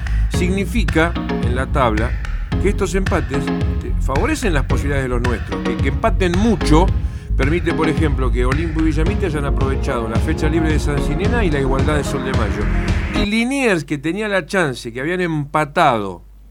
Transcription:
0.07 sub bass G#1, finger snap
0.34 sub bass A#1, synth pluck F3 A#3 C#4 G#4, kick
0.75 sub bass G#1
0.88 sub bass A#1, finger snap, kick
1.15 synth pluck F3 A#3 C#4 D#4
1.29 synth pluck F3 A#3 C#4 G#4
1.43 kick
1.70 sub bass A#1
1.97 sub bass G#1, finger snap, kick
2.25 sub bass D#1, finger snap
2.52 sub bass F1, synth pluck F3 C4 D#4 G#4, kick
2.93 sub bass D#1
3.06 sub bass F1, finger snap, kick
3.33 synth pluck F3 C4 D#4 G#4
3.47 synth pluck F3 C4 D#4 G#4
3.61 kick
3.88 sub bass F1
4.15 sub bass D#1, finger snap, kick
4.43 sub bass F1, finger snap
4.70 sub bass F#1, synth pluck F#3 C#4 D#4 A#4, kick
5.11 sub bass F1
5.25 sub bass F#1, finger snap, kick
5.52 synth pluck F#3 C#4 D#4 A#4
5.65 synth pluck F#3 C#4 D#4 A#4
5.79 kick
6.06 sub bass F#1
6.34 sub bass F1, finger snap, kick
6.61 sub bass G#1, synth pluck F#3 C4 D#4 G#4, finger snap
6.88 kick
7.29 sub bass G#1
7.43 sub bass F#1, finger snap, kick
7.70 synth pluck F#3 C4 D#4 G#4
7.84 synth pluck F#3 C4 D#4 G#4
7.97 kick
8.11 sub bass G#1
8.25 sub bass G#1
8.38 sub bass F#1
8.52 finger snap, kick
8.65 sub bass G#1
8.79 sub bass F#1, finger snap
8.93 sub bass G#1
9.06 sub bass A#1, string machine C#3 G#3 A#3 F4, synth pluck F3 G#3 A#3 C#4 G#4, kick, snare, riser
9.20 synth pluck A#3
9.34 synth pluck C#4
9.47 sub bass G#1, synth pluck F4
9.61 sub bass A#1, synth pluck G#4, kick, snare
9.74 synth pluck A#4
9.88 synth pluck C#5
10.15 synth pluck G#3, kick, snare
10.43 sub bass A#1, synth pluck C#4
10.56 synth pluck F4
10.70 sub bass G#1, kick, snare
10.97 sub bass D#1, synth pluck F3 A#3 C#4 G#4 C#5
11.11 synth pluck F5
11.24 sub bass F1, string machine C3 F3 G#3 D#4, synth pluck F3 G#3 C4 D#4 G#4, kick, snare, closed hi-hat
11.38 synth pluck C4
11.52 synth pluck D#4, closed hi-hat
11.65 sub bass D#1, synth pluck F4
11.79 sub bass F1, synth pluck G#4, kick, snare, closed hi-hat
11.93 synth pluck C5
12.06 synth pluck D#5, closed hi-hat
12.34 synth pluck G#3, kick, snare, closed hi-hat
12.61 sub bass F1, synth pluck D#4, closed hi-hat
12.74 synth pluck F4
12.88 sub bass D#1, kick, snare, closed hi-hat
13.15 sub bass F1, synth pluck F3 C4 D#4 G#4 D#5, closed hi-hat

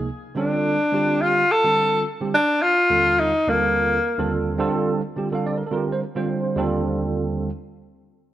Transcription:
0.35 tine electric piano D3 G3 C4 F4 A4, tenor saxophone D4
0.92 tine electric piano D3 G3 C4 F4 G4
1.22 tenor saxophone F4
1.51 tenor saxophone A4
1.63 tine electric piano D3 G3 C4 F4 A4
2.20 tine electric piano D3 G3 C4 F4 G4
2.34 tenor saxophone D4
2.62 tenor saxophone F4
2.89 tine electric piano D#2 D3 G3 C4 F4 A4
3.20 tenor saxophone D#4
3.47 tine electric piano D#2 D3 G3 C4 F4 A4, tenor saxophone A#3
4.17 tine electric piano D#2 D3 G3 C4 F4 A4
4.58 tine electric piano D3 G3 C4 F4 A4
5.16 tine electric piano D3 G3 C4 F4 G4
5.31 tine electric piano D3 G3 C4 F4 A4 F5
5.46 tine electric piano D5
5.58 tine electric piano A#4
5.67 tine electric piano A4
5.71 tine electric piano D3 G3 C4 F4 A#4
5.77 tine electric piano G4
5.92 tine electric piano C5
6.15 tine electric piano D3 G3 C4 F4 C5
6.56 tine electric piano D#2 D3 G3 C4 F4 A4

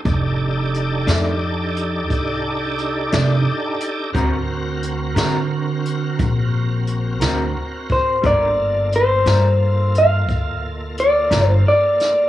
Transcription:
Already playing: clean electric guitar A5
0.05 upright bass F1, tonewheel organ D4 D#4 G4 A4, kick, closed hi-hat
0.74 clean electric guitar G5, closed hi-hat
1.07 upright bass F2, clean electric guitar F2 D#3 A3 D4, snare, closed hi-hat
1.76 closed hi-hat
2.10 upright bass C2, kick, closed hi-hat
2.78 closed hi-hat
3.12 upright bass F1, clean electric guitar F2 D#3 A3 D4, snare, closed hi-hat
3.80 closed hi-hat
4.13 upright bass D2, clean electric guitar D3 C4 F#4 A#4, tonewheel organ C4 F#4 A#4, kick, closed hi-hat
4.83 closed hi-hat
5.15 upright bass D3, clean electric guitar D3 C4 F#4 A#4, snare, closed hi-hat
5.85 closed hi-hat
6.19 upright bass A#1, kick, closed hi-hat
6.87 closed hi-hat
7.20 upright bass D2, clean electric guitar D3 C4 F#4 A#4, snare, closed hi-hat
7.89 clean electric guitar C5, kick, closed hi-hat
8.22 upright bass G1, clean electric guitar G3 D4 F4 A#4, tonewheel organ A#3 F4 A4, kick, closed hi-hat
8.26 clean electric guitar D5
8.92 clean electric guitar C5, closed hi-hat
9.26 upright bass G2, clean electric guitar G3 D4 F4 A#4, snare, closed hi-hat
9.95 clean electric guitar F5, closed hi-hat
10.29 upright bass D2, kick, closed hi-hat
10.98 clean electric guitar D5, closed hi-hat
11.30 upright bass G1, clean electric guitar G3 D4 F4 A#4, snare, closed hi-hat
11.47 clean electric guitar C5
11.68 clean electric guitar D5
12.00 snare, closed hi-hat

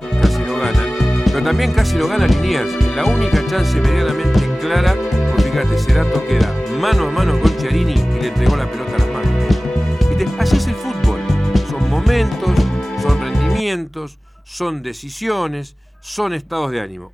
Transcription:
Already playing: string section B3 F#4 A4 D#5
0.12 fingered electric bass B1, closed hi-hat
0.23 fingered electric bass A1, kick, snare, high conga
0.38 closed hi-hat
0.48 closed hi-hat
0.63 snare, closed hi-hat, low conga
0.75 kick, closed hi-hat, muted conga
1.00 fingered electric bass B1, closed hi-hat, muted conga
1.16 closed hi-hat
1.26 kick, snare, high conga
1.41 high conga
1.52 fingered electric bass D#2, open hi-hat
1.68 closed hi-hat
1.78 fingered electric bass E1, string section E4 G4 D5, kick, closed hi-hat
2.03 closed hi-hat, muted conga
2.18 fingered electric bass E1, closed hi-hat
2.29 kick, snare, high conga
2.55 closed hi-hat
2.70 snare, closed hi-hat
2.81 kick, closed hi-hat
3.06 fingered electric bass G1, closed hi-hat, muted conga
3.22 closed hi-hat
3.32 kick, snare, high conga
3.47 high conga
3.58 fingered electric bass B1, open hi-hat
3.75 closed hi-hat
3.84 fingered electric bass C2, string section A3 C5, kick, closed hi-hat
3.99 closed hi-hat
4.09 closed hi-hat, muted conga
4.24 fingered electric bass C2, closed hi-hat
4.34 fingered electric bass C3, kick, snare, high conga
4.61 closed hi-hat
4.75 fingered electric bass C2, closed hi-hat, low conga
4.87 kick, closed hi-hat
5.03 closed hi-hat
5.12 fingered electric bass D2, closed hi-hat, muted conga
5.28 closed hi-hat
5.37 kick, snare, high conga
5.52 closed hi-hat, high conga
5.63 fingered electric bass G#1, open hi-hat
5.79 closed hi-hat
5.89 fingered electric bass A1, string section A3 E4 G4, kick, closed hi-hat
6.03 closed hi-hat
6.15 closed hi-hat, muted conga
6.29 fingered electric bass A1, closed hi-hat
6.41 fingered electric bass G1, kick, snare, high conga
6.56 closed hi-hat
6.66 closed hi-hat
6.81 closed hi-hat
6.93 kick, closed hi-hat, muted conga
7.18 fingered electric bass A1, closed hi-hat, muted conga
7.34 closed hi-hat
7.44 kick, snare, high conga
7.59 closed hi-hat, high conga
7.70 fingered electric bass A#1, open hi-hat
7.86 closed hi-hat
7.95 fingered electric bass B1, string section A3 D#4 F#4 B4, kick, closed hi-hat
8.11 closed hi-hat
8.21 closed hi-hat, muted conga
8.36 fingered electric bass B1, closed hi-hat
8.46 fingered electric bass A1, kick, snare, high conga
8.63 closed hi-hat
8.73 closed hi-hat
8.87 closed hi-hat, low conga
8.98 kick, closed hi-hat, muted conga
9.14 closed hi-hat
9.23 fingered electric bass B1, closed hi-hat, muted conga
9.40 closed hi-hat
9.49 kick, snare, high conga
9.65 high conga
9.76 fingered electric bass D#2, open hi-hat
9.91 closed hi-hat
10.01 fingered electric bass E1, string section G3 D4 E4, kick, closed hi-hat
10.27 closed hi-hat, muted conga
10.41 fingered electric bass E1, closed hi-hat
10.51 fingered electric bass E1, kick, snare, high conga
10.67 closed hi-hat
10.78 closed hi-hat
10.93 closed hi-hat
11.04 kick, closed hi-hat
11.29 fingered electric bass G1, closed hi-hat, muted conga
11.44 closed hi-hat
11.54 kick, snare, high conga
11.69 high conga
11.80 fingered electric bass B1, open hi-hat
11.95 closed hi-hat
12.06 fingered electric bass C2, string section G3 C4 A4, kick, closed hi-hat
12.32 closed hi-hat, muted conga
12.47 fingered electric bass C2, closed hi-hat
12.57 fingered electric bass B1, kick, snare, high conga
12.72 closed hi-hat
12.83 closed hi-hat
12.98 snare, closed hi-hat, low conga
13.09 kick, closed hi-hat, muted conga
13.35 fingered electric bass C2, closed hi-hat, muted conga
13.50 closed hi-hat

